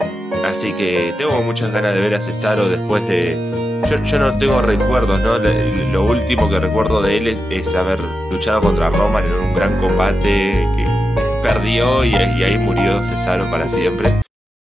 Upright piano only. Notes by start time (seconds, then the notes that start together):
0.00 D#5
0.31 C#5
0.95 C5
1.27 D5
1.75 C5
2.55 A#4
3.52 A#4
3.83 D#5
4.47 D5
4.80 C5
6.07 D5
6.38 D#5
7.03 A#4
7.66 A#4
8.62 G#4
8.93 C#5
9.57 C5
9.89 A#4
11.16 C#5
11.48 D#5
12.13 F5
12.78 F5
13.73 A#4
14.05 D#5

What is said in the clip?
Así que tengo muchas ganas de ver a Cesaro después de. Yo, yo no tengo recuerdos, ¿no? Lo, último que recuerdo de él es, haber luchado contra Roman en un gran combate que perdió y, ahí murió Cesaro para siempre.